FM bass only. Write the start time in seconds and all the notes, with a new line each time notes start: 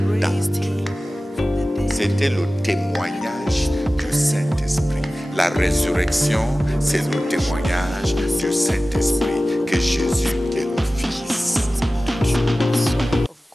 Already playing: G2
1.39 G1
1.78 G1
2.04 G2
3.47 D2
3.86 D2
4.13 D3
5.56 D2
5.95 D2
6.21 D3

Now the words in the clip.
d'entre les morts. C'était le témoignage du Saint-Esprit. La résurrection, c'est le témoignage du Saint-Esprit que Jésus est le Fils de Dieu.